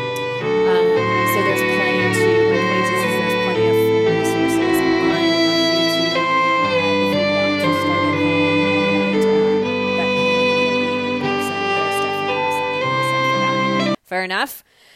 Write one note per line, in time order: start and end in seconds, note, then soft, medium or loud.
0.00 0.37 B2 medium
0.00 0.45 B2 soft
0.00 0.36 D3 medium
0.00 2.66 D4 soft
0.00 0.37 G4 medium
0.00 0.41 B4 medium
0.38 3.59 D2 medium
0.38 3.52 F#3 medium
0.38 3.52 D4 medium
0.38 3.54 F#4 loud
0.38 6.59 A4 medium
0.38 0.98 A4 medium
0.95 1.51 A2 soft
0.95 1.41 C5 medium
1.41 1.50 C5 medium
1.47 2.03 D3 soft
1.47 2.04 B4 medium
1.98 3.54 A2 soft
1.98 2.52 A4 medium
2.50 3.59 F#3 soft
2.50 3.05 C5 medium
3.03 6.36 A3 soft
3.03 3.57 B4 medium
3.53 6.67 A2 medium
3.53 9.60 E3 medium
3.53 6.58 C4 medium
3.53 6.60 E4 loud
3.53 4.08 A4 medium
4.06 5.09 E3 soft
4.06 4.62 G4 medium
4.59 6.11 C4 medium
4.59 5.12 F#4 medium
5.10 6.67 E3 medium
5.10 6.16 E5 loud
5.62 8.23 E4 medium
6.11 9.11 C4 medium
6.11 6.66 C5 medium
6.61 9.63 G2 medium
6.61 9.61 G2 medium
6.61 9.59 D4 loud
6.61 9.61 D4 medium
6.61 12.78 G4 medium
6.61 7.14 B4 medium
7.12 8.11 D3 medium
7.12 7.65 D5 medium
7.62 8.16 E3 medium
7.62 8.14 C5 medium
8.12 9.69 D3 medium
8.12 9.14 B4 medium
8.61 9.69 G3 medium
9.13 10.69 B3 medium
9.13 9.63 A4 medium
9.63 12.87 G2 medium
9.63 12.79 D3 medium
9.63 12.25 B3 medium
9.63 12.80 B3 medium
9.63 11.18 B4 medium
10.16 11.21 D3 soft
10.69 12.88 B3 soft
11.22 12.87 D3 soft
11.22 12.29 G4 medium
11.75 13.86 D4 soft
11.75 13.61 D5 medium
12.28 13.95 G4 soft
12.28 12.82 B4 medium
12.28 13.74 A5 medium
12.80 13.95 C3 medium
12.80 13.95 D3 medium
12.80 13.95 C4 medium
12.80 13.95 E4 medium
12.80 13.95 G4 medium
12.80 13.81 C5 medium
13.35 13.95 G3 soft
13.79 13.87 E5 medium
13.86 13.95 D4 soft
13.86 13.95 D5 medium